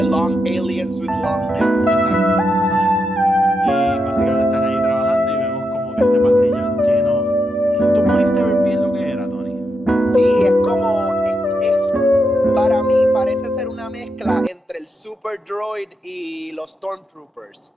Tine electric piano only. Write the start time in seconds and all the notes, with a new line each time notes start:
Already playing: G3 B3 C4 E4 B4
1.08 E5 A5
1.24 D5 G5
1.49 B4 E5
1.59 A3 B3 D#4 F#4 B4
2.10 F#3 G3 D4 E4
2.14 B4
3.66 A#3 C#4 F4 G#4 C#5
4.17 A3 C4 E4 G4
4.21 B4
4.27 C5
5.98 A3 B3 D4 F#4
6.02 B4
7.80 A3 B3 D4 F#4 B4
8.05 G3 B3 C4 D4
8.09 B4
8.14 E4
9.87 A3 B3 D#4 F#4 B4
10.37 F#3 D4 E4 F#4
10.42 G3 B4
11.93 A#3 C#4 F4 G#4 C#5
12.44 A3 C4 E4 G4
12.48 B4
12.55 C5
14.25 A3 B3 D4 F#4
14.29 B4